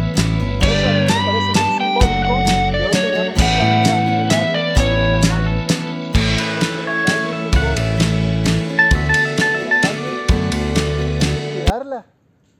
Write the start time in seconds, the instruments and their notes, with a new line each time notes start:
Already playing: steel-string acoustic guitar E3 B3 C#4 E4, tonewheel organ A3 C#4 B4, pedal steel guitar E5
0.14 picked electric bass A1, steel-string acoustic guitar E3 B3 C#4 E4, pedal steel guitar E5, closed hi-hat
0.18 snare
0.39 picked electric bass G1, steel-string acoustic guitar B3 C#4 E4
0.60 picked electric bass G1, steel-string acoustic guitar G2 D3 G3 B3 D4 G4, tonewheel organ G3 D4, electric slide guitar D5, kick, crash
0.86 picked electric bass G2
0.99 electric slide guitar C#5
1.06 steel-string acoustic guitar G3 B3 D4 G4, electric slide guitar B5, snare, closed hi-hat
1.54 steel-string acoustic guitar G3 B3 D4 G4, electric slide guitar A5, snare, closed hi-hat
1.80 electric slide guitar G5
2.00 picked electric bass F#1, steel-string acoustic guitar F#2 F#3 A3 D4 F#4, tonewheel organ F#3 C#5, electric slide guitar F#5, kick, closed hi-hat
2.25 electric slide guitar F#5
2.45 steel-string acoustic guitar F#3 A3 D4 F#4, snare, closed hi-hat
2.74 electric slide guitar D5
2.91 steel-string acoustic guitar F#3 A3 D4 F#4, snare, closed hi-hat
2.95 electric slide guitar C#5
3.13 steel-string acoustic guitar F#3 A3 D4 F#4
3.35 picked electric bass A1, steel-string acoustic guitar A2 E3 B3 C#4 E4, tonewheel organ A3 C#4 B4, kick, crash
3.42 electric slide guitar F#5
3.62 picked electric bass A2
3.82 steel-string acoustic guitar E3 B3 C#4 E4, snare, closed hi-hat
4.06 steel-string acoustic guitar B3 C#4 E4
4.30 steel-string acoustic guitar E3 B3 C#4 E4, electric slide guitar E5, snare, closed hi-hat
4.54 electric slide guitar D5
4.75 picked electric bass A1, steel-string acoustic guitar A2 E3 B3 C#4 E4, kick, closed hi-hat
4.80 electric slide guitar C#5
5.21 steel-string acoustic guitar E3 B3 C#4 E4, pedal steel guitar F#4, snare, closed hi-hat
5.46 pedal steel guitar A4
5.68 steel-string acoustic guitar E3 B3 C#4 E4, pedal steel guitar A4, snare, closed hi-hat
6.13 picked electric bass A1, steel-string acoustic guitar A2 E3 A3 C#4 E4, tonewheel organ A3 E4 C#5, kick, crash
6.38 pedal steel guitar B4, ride
6.59 steel-string acoustic guitar E3 A3 C#4 E4, snare, ride
6.87 pedal steel guitar C#5
7.07 steel-string acoustic guitar E3 A3 C#4 E4, snare, ride
7.33 pedal steel guitar E5
7.52 picked electric bass C#2, steel-string acoustic guitar A2 E3 A3 C#4 E4, pedal steel guitar F#5, kick, ride
7.76 picked electric bass A1, pedal steel guitar E5, ride
7.98 steel-string acoustic guitar E3 A3 C#4 E4, snare, ride
8.44 steel-string acoustic guitar E3 A3 C#4 E4, snare, ride
8.68 steel-string acoustic guitar A3 C#4 E4
8.79 pedal steel guitar A5
8.91 picked electric bass D2, steel-string acoustic guitar D3 A3 B3 F#4, tonewheel organ B3 F#4 D5, kick, ride
8.95 pedal steel guitar E5
9.09 pedal steel guitar A5
9.14 ride
9.25 pedal steel guitar E5
9.36 steel-string acoustic guitar D3 A3 B3 F#4, snare, ride
9.41 pedal steel guitar A5
9.55 pedal steel guitar E5
9.60 steel-string acoustic guitar A3 B3 F#4
9.71 pedal steel guitar A5
9.83 steel-string acoustic guitar D3 A3 B3 F#4, pedal steel guitar E5, snare, ride
9.98 pedal steel guitar D5
10.07 steel-string acoustic guitar A3 B3 F#4
10.28 picked electric bass F#2, steel-string acoustic guitar D3 A3 B3 F#4, kick, ride
10.52 picked electric bass D2, ride
10.75 steel-string acoustic guitar D3 A3 B3 F#4, snare, ride
10.99 steel-string acoustic guitar A3 B3 F#4
11.20 steel-string acoustic guitar D3 A3 B3 F#4, snare, ride
11.66 steel-string acoustic guitar A2 E3 A3